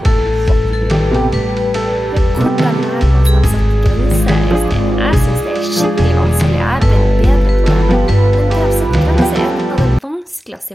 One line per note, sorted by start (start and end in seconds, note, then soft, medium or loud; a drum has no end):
0.05 1.29 A1 loud
0.05 3.40 G3 medium
0.05 0.86 A4 medium
0.05 0.65 A4 loud
0.05 3.40 B4 medium
0.05 kick loud
0.05 ride loud
0.48 kick loud
0.48 ride medium
0.73 1.27 A4 medium
0.90 1.31 G4 medium
0.90 snare loud
0.90 ride medium
1.11 1.24 C3 medium
1.11 1.24 B3 medium
1.11 ride soft
1.16 1.26 G4 loud
1.32 2.17 A1 medium
1.32 1.92 B4 medium
1.32 ride medium
1.57 ride soft
1.74 2.56 A4 medium
1.74 ride medium
2.16 2.38 E1 medium
2.16 kick loud
2.16 ride medium
2.37 3.39 C3 medium
2.37 ride soft
2.41 3.41 B3 medium
2.46 3.44 G4 medium
2.58 3.40 A4 medium
2.58 snare loud
2.58 ride medium
2.83 ride soft
3.01 3.40 C2 loud
3.01 ride medium
3.25 3.81 G#4 medium
3.25 ride soft
3.44 4.67 G#1 loud
3.44 6.78 G#3 medium
3.44 6.78 F4 medium
3.44 3.84 G#4 medium
3.44 6.78 D5 medium
3.44 kick loud
3.44 ride medium
3.86 kick medium
3.86 ride medium
4.11 snare medium
4.28 5.09 G#4 medium
4.28 snare loud
4.28 ride medium
4.51 4.62 F3 loud
4.51 4.63 D4 medium
4.55 4.64 G#4 loud
4.71 5.13 G#1 medium
4.71 ride medium
5.12 5.34 B1 loud
5.12 5.93 G#4 medium
5.12 kick loud
5.12 ride medium
5.56 ride medium
5.76 6.78 F3 medium
5.80 6.80 D4 medium
5.80 6.82 G#4 loud
5.97 6.79 E1 medium
5.97 6.37 G#4 medium
5.97 ride medium
6.23 snare soft
6.40 snare loud
6.40 ride medium
6.81 8.05 G1 loud
6.81 9.99 G3 medium
6.81 9.99 F4 medium
6.81 7.62 A4 medium
6.81 7.41 B4 loud
6.81 9.99 B4 medium
6.81 kick loud
6.81 ride loud
7.24 kick loud
7.24 ride medium
7.49 8.03 B4 medium
7.66 8.47 A4 medium
7.66 snare loud
7.66 ride medium
7.89 8.01 F3 loud
7.89 8.02 B3 medium
7.89 ride soft
7.93 8.03 G4 loud
8.08 8.94 G1 medium
8.08 8.67 B4 loud
8.08 ride medium
8.33 ride soft
8.50 8.91 G4 medium
8.50 ride medium
8.93 9.15 D2 medium
8.93 snare loud
8.93 ride medium
9.14 9.99 F3 medium
9.14 9.99 B3 medium
9.14 ride medium
9.19 9.99 G4 loud
9.19 snare loud
9.35 9.99 A4 medium
9.35 snare loud
9.35 ride medium
9.60 ride soft
9.78 9.99 B1 loud
9.78 ride medium